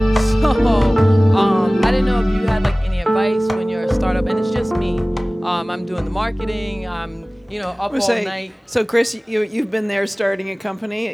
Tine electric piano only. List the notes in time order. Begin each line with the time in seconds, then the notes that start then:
Already playing: A3 A4
0.55 A#3 C4 D4 E4 A#4
0.96 A3 A4
1.38 G3 G4
1.75 F4
1.80 F#3 G3 D4 F#4
3.06 A3 A4
3.84 C5
3.89 G3 A3 B3 D4 B4
4.30 A3 A4
4.71 F3 F4
5.99 G3 D4 F#4
6.40 A3 A4
7.23 B3 B4
7.64 G3 G4
8.48 G#3 C4 C#4 D#4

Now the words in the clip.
So um, I didn't know if you had like any advice when you're a startup, and it's just me. Um, I'm doing the marketing. I'm, you know, up all say, night. So, Chris, you, you've been there starting a company.